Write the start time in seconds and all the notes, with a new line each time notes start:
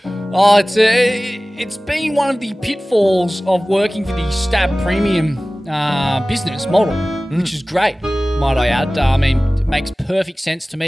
0.04 B2 F#3 C#4 D#4 A#4
0.61 B4
0.71 C#5
0.82 D#5
0.90 F#3 B3 C#4 G#4 F#5
1.04 G#2 G#3 C4 F#4 A#4
1.56 A#3 D#4 G#4 C5
1.98 C#3 G#3
2.04 D#4 E4
2.09 B4
2.59 B3 E4 F#4 C#5
3.01 F#2 F#3 E4 G4
3.06 A#4
3.59 F#5
3.69 F#3 D#4 F#4 E5
3.81 D#5
3.93 C#5
4.04 B1 F#3 A#3
4.58 A#3 C#4
4.69 F#3 A#3 B3 C#4 D#4
4.90 C#4 E4
5.03 A1
5.36 G3 B3 C#4 F#4
5.88 F#3 A#3 B3 D#4
6.02 G#1 G#3 B3
6.55 A#3 C#4
6.67 F#3 A#3 B3 D#4
6.88 F#1 C#4 E4
7.02 A1
8.02 B1 D#4 G#4
8.56 D#4 F#4
8.68 G#1 F#3 A#3 B3 C#4 D#4
8.89 C#4 E4
9.01 F#1
9.34 G#3 A#3 C#4 E4
9.67 A#1 G#3 A#3 C#4 E4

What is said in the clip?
Oh, it's a, it's been one of the pitfalls of working for the Stab Premium uh, business model, which is great, might I add. Uh, I mean, it makes perfect sense to me.